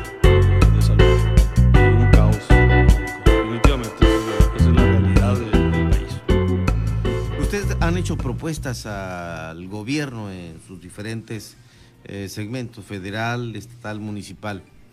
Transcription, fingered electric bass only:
0, 0, Header, 1, 2, 480
1, 0, Start_track
1, 0, Key_signature, 1, "minor"
1, 0, Tempo, 757576
1, 871, Time_signature, 4, 2, 24, 8
1, 7653, End_track
2, 0, Start_track
2, 0, Title_t, "Fingered electric bass"
2, 0, Program_c, 0, 33
2, 156, Note_on_c, 0, 30, 92
2, 370, Note_off_c, 0, 30, 0
2, 398, Note_on_c, 0, 33, 92
2, 848, Note_off_c, 0, 33, 0
2, 996, Note_on_c, 0, 35, 89
2, 1101, Note_off_c, 0, 35, 0
2, 1113, Note_on_c, 0, 31, 97
2, 1327, Note_off_c, 0, 31, 0
2, 1354, Note_on_c, 0, 33, 103
2, 1460, Note_off_c, 0, 33, 0
2, 1594, Note_on_c, 0, 35, 91
2, 1808, Note_off_c, 0, 35, 0
2, 2915, Note_on_c, 0, 40, 86
2, 3020, Note_off_c, 0, 40, 0
2, 3032, Note_on_c, 0, 42, 94
2, 3246, Note_off_c, 0, 42, 0
2, 3273, Note_on_c, 0, 43, 102
2, 3379, Note_off_c, 0, 43, 0
2, 3513, Note_on_c, 0, 40, 97
2, 3727, Note_off_c, 0, 40, 0
2, 3995, Note_on_c, 0, 42, 86
2, 4208, Note_off_c, 0, 42, 0
2, 4238, Note_on_c, 0, 33, 85
2, 4688, Note_off_c, 0, 33, 0
2, 4836, Note_on_c, 0, 35, 81
2, 4941, Note_off_c, 0, 35, 0
2, 4952, Note_on_c, 0, 31, 90
2, 5167, Note_off_c, 0, 31, 0
2, 5195, Note_on_c, 0, 33, 94
2, 5301, Note_off_c, 0, 33, 0
2, 5435, Note_on_c, 0, 35, 84
2, 5649, Note_off_c, 0, 35, 0
2, 7653, End_track
0, 0, End_of_file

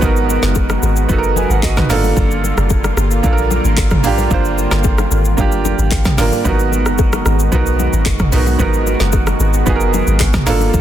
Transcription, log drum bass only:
0, 0, Header, 1, 2, 480
1, 0, Start_track
1, 0, Tempo, 535714
1, 21, Time_signature, 4, 2, 24, 8
1, 9679, End_track
2, 0, Start_track
2, 0, Title_t, "Log drum bass"
2, 0, Program_c, 0, 39
2, 20, Note_on_c, 0, 32, 102
2, 341, Note_off_c, 0, 32, 0
2, 385, Note_on_c, 0, 30, 94
2, 697, Note_off_c, 0, 30, 0
2, 740, Note_on_c, 0, 32, 100
2, 951, Note_off_c, 0, 32, 0
2, 982, Note_on_c, 0, 30, 99
2, 1302, Note_off_c, 0, 30, 0
2, 1343, Note_on_c, 0, 32, 89
2, 1445, Note_off_c, 0, 32, 0
2, 1461, Note_on_c, 0, 32, 92
2, 1672, Note_off_c, 0, 32, 0
2, 1700, Note_on_c, 0, 31, 103
2, 1911, Note_off_c, 0, 31, 0
2, 1943, Note_on_c, 0, 31, 100
2, 2262, Note_off_c, 0, 31, 0
2, 2307, Note_on_c, 0, 30, 94
2, 2618, Note_off_c, 0, 30, 0
2, 2660, Note_on_c, 0, 31, 95
2, 2871, Note_off_c, 0, 31, 0
2, 2904, Note_on_c, 0, 34, 91
2, 3223, Note_off_c, 0, 34, 0
2, 3268, Note_on_c, 0, 32, 88
2, 3368, Note_off_c, 0, 32, 0
2, 3382, Note_on_c, 0, 31, 83
2, 3622, Note_on_c, 0, 34, 93
2, 3635, Note_off_c, 0, 31, 0
2, 3832, Note_off_c, 0, 34, 0
2, 3862, Note_on_c, 0, 31, 108
2, 4182, Note_off_c, 0, 31, 0
2, 4225, Note_on_c, 0, 31, 89
2, 4537, Note_off_c, 0, 31, 0
2, 4582, Note_on_c, 0, 32, 96
2, 4792, Note_off_c, 0, 32, 0
2, 5186, Note_on_c, 0, 32, 94
2, 5287, Note_off_c, 0, 32, 0
2, 5301, Note_on_c, 0, 32, 95
2, 5410, Note_off_c, 0, 32, 0
2, 5541, Note_on_c, 0, 31, 93
2, 5651, Note_off_c, 0, 31, 0
2, 5782, Note_on_c, 0, 32, 105
2, 6147, Note_on_c, 0, 30, 93
2, 6160, Note_off_c, 0, 32, 0
2, 6458, Note_off_c, 0, 30, 0
2, 6503, Note_on_c, 0, 32, 94
2, 6713, Note_off_c, 0, 32, 0
2, 6743, Note_on_c, 0, 35, 85
2, 7063, Note_off_c, 0, 35, 0
2, 7108, Note_on_c, 0, 32, 93
2, 7208, Note_off_c, 0, 32, 0
2, 7222, Note_on_c, 0, 30, 95
2, 7432, Note_off_c, 0, 30, 0
2, 7461, Note_on_c, 0, 35, 99
2, 7672, Note_off_c, 0, 35, 0
2, 7701, Note_on_c, 0, 32, 102
2, 8021, Note_off_c, 0, 32, 0
2, 8068, Note_on_c, 0, 30, 94
2, 8379, Note_off_c, 0, 30, 0
2, 8420, Note_on_c, 0, 32, 98
2, 8631, Note_off_c, 0, 32, 0
2, 8663, Note_on_c, 0, 30, 95
2, 8983, Note_off_c, 0, 30, 0
2, 9026, Note_on_c, 0, 32, 86
2, 9127, Note_off_c, 0, 32, 0
2, 9142, Note_on_c, 0, 32, 98
2, 9352, Note_off_c, 0, 32, 0
2, 9380, Note_on_c, 0, 31, 107
2, 9591, Note_off_c, 0, 31, 0
2, 9621, Note_on_c, 0, 31, 104
2, 9679, Note_off_c, 0, 31, 0
2, 9679, End_track
0, 0, End_of_file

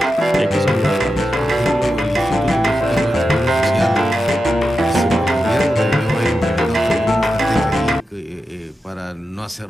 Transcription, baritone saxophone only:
0, 0, Header, 1, 2, 480
1, 0, Start_track
1, 0, Key_signature, 0, "major"
1, 0, Tempo, 327869
1, 28, Time_signature, 4, 2, 24, 8
1, 11715, End_track
2, 0, Start_track
2, 0, Title_t, "Baritone saxophone"
2, 0, Program_c, 0, 67
2, 51, Note_on_c, 0, 48, 87
2, 154, Note_off_c, 0, 48, 0
2, 306, Note_on_c, 0, 47, 86
2, 641, Note_off_c, 0, 47, 0
2, 648, Note_on_c, 0, 43, 62
2, 743, Note_off_c, 0, 43, 0
2, 777, Note_on_c, 0, 43, 73
2, 1212, Note_off_c, 0, 43, 0
2, 1257, Note_on_c, 0, 43, 86
2, 1692, Note_off_c, 0, 43, 0
2, 1733, Note_on_c, 0, 45, 78
2, 1947, Note_off_c, 0, 45, 0
2, 1993, Note_on_c, 0, 42, 77
2, 2198, Note_off_c, 0, 42, 0
2, 2207, Note_on_c, 0, 47, 80
2, 2870, Note_off_c, 0, 47, 0
2, 3161, Note_on_c, 0, 52, 92
2, 3381, Note_off_c, 0, 52, 0
2, 3399, Note_on_c, 0, 50, 83
2, 3620, Note_off_c, 0, 50, 0
2, 3645, Note_on_c, 0, 52, 79
2, 3863, Note_off_c, 0, 52, 0
2, 3889, Note_on_c, 0, 48, 93
2, 4105, Note_off_c, 0, 48, 0
2, 4122, Note_on_c, 0, 45, 84
2, 4565, Note_off_c, 0, 45, 0
2, 4614, Note_on_c, 0, 45, 79
2, 5051, Note_off_c, 0, 45, 0
2, 5086, Note_on_c, 0, 48, 87
2, 5527, Note_off_c, 0, 48, 0
2, 5563, Note_on_c, 0, 52, 83
2, 5782, Note_off_c, 0, 52, 0
2, 5806, Note_on_c, 0, 50, 93
2, 6024, Note_off_c, 0, 50, 0
2, 6050, Note_on_c, 0, 46, 85
2, 6943, Note_off_c, 0, 46, 0
2, 6997, Note_on_c, 0, 52, 83
2, 7219, Note_off_c, 0, 52, 0
2, 7228, Note_on_c, 0, 48, 83
2, 7454, Note_off_c, 0, 48, 0
2, 7470, Note_on_c, 0, 52, 78
2, 7695, Note_off_c, 0, 52, 0
2, 7725, Note_on_c, 0, 48, 89
2, 7943, Note_off_c, 0, 48, 0
2, 7960, Note_on_c, 0, 45, 71
2, 8403, Note_off_c, 0, 45, 0
2, 8451, Note_on_c, 0, 45, 82
2, 8889, Note_off_c, 0, 45, 0
2, 8941, Note_on_c, 0, 41, 83
2, 9374, Note_off_c, 0, 41, 0
2, 9394, Note_on_c, 0, 45, 74
2, 9616, Note_off_c, 0, 45, 0
2, 9632, Note_on_c, 0, 43, 77
2, 9740, Note_off_c, 0, 43, 0
2, 9884, Note_on_c, 0, 46, 85
2, 10546, Note_off_c, 0, 46, 0
2, 10828, Note_on_c, 0, 52, 87
2, 11274, Note_off_c, 0, 52, 0
2, 11303, Note_on_c, 0, 50, 82
2, 11715, Note_off_c, 0, 50, 0
2, 11715, End_track
0, 0, End_of_file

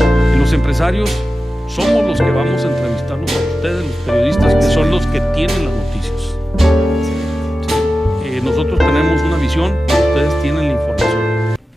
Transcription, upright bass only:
0, 0, Header, 1, 2, 480
1, 0, Start_track
1, 0, Key_signature, -2, "major"
1, 0, Tempo, 1104972
1, 1901, Time_signature, 4, 2, 24, 8
1, 5021, End_track
2, 0, Start_track
2, 0, Title_t, "Upright bass"
2, 0, Program_c, 0, 32
2, 0, Note_on_c, 0, 34, 71
2, 921, Note_off_c, 0, 34, 0
2, 934, Note_on_c, 0, 29, 72
2, 1881, Note_off_c, 0, 29, 0
2, 1899, Note_on_c, 0, 28, 66
2, 2841, Note_off_c, 0, 28, 0
2, 2860, Note_on_c, 0, 39, 75
2, 3478, Note_off_c, 0, 39, 0
2, 3495, Note_on_c, 0, 43, 55
2, 3643, Note_off_c, 0, 43, 0
2, 3651, Note_on_c, 0, 39, 60
2, 3800, Note_off_c, 0, 39, 0
2, 3808, Note_on_c, 0, 38, 70
2, 4751, Note_off_c, 0, 38, 0
2, 4771, Note_on_c, 0, 45, 75
2, 5021, Note_off_c, 0, 45, 0
2, 5021, End_track
0, 0, End_of_file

